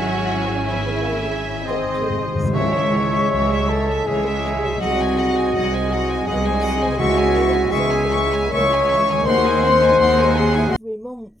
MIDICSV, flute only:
0, 0, Header, 1, 2, 480
1, 0, Start_track
1, 0, Key_signature, 4, "minor"
1, 0, Tempo, 924499
1, 348, Tempo, 988468
1, 828, Tempo, 882353
1, 1308, Tempo, 764331
1, 1309, Time_signature, 3, 2, 24, 8
1, 2268, Tempo, 729040
1, 4668, Tempo, 807537
1, 5148, Tempo, 732601
1, 6617, End_track
2, 0, Start_track
2, 0, Title_t, "Flute"
2, 0, Program_c, 0, 73
2, 0, Note_on_c, 0, 78, 55
2, 176, Note_off_c, 0, 78, 0
2, 352, Note_on_c, 0, 76, 42
2, 811, Note_off_c, 0, 76, 0
2, 833, Note_on_c, 0, 84, 60
2, 1308, Note_on_c, 0, 85, 78
2, 1317, Note_off_c, 0, 84, 0
2, 2030, Note_on_c, 0, 81, 67
2, 2039, Note_off_c, 0, 85, 0
2, 2264, Note_on_c, 0, 80, 58
2, 2274, Note_off_c, 0, 81, 0
2, 2750, Note_off_c, 0, 80, 0
2, 2754, Note_on_c, 0, 78, 69
2, 3290, Note_off_c, 0, 78, 0
2, 3479, Note_on_c, 0, 78, 66
2, 3711, Note_on_c, 0, 80, 73
2, 3721, Note_off_c, 0, 78, 0
2, 4196, Note_on_c, 0, 78, 73
2, 4206, Note_off_c, 0, 80, 0
2, 4665, Note_on_c, 0, 80, 74
2, 4674, Note_off_c, 0, 78, 0
2, 4976, Note_off_c, 0, 80, 0
2, 5146, Note_on_c, 0, 85, 86
2, 5625, Note_on_c, 0, 84, 83
2, 5635, Note_off_c, 0, 85, 0
2, 6351, Note_on_c, 0, 80, 83
2, 6361, Note_off_c, 0, 84, 0
2, 6584, Note_on_c, 0, 78, 79
2, 6594, Note_off_c, 0, 80, 0
2, 6617, Note_off_c, 0, 78, 0
2, 6617, End_track
0, 0, End_of_file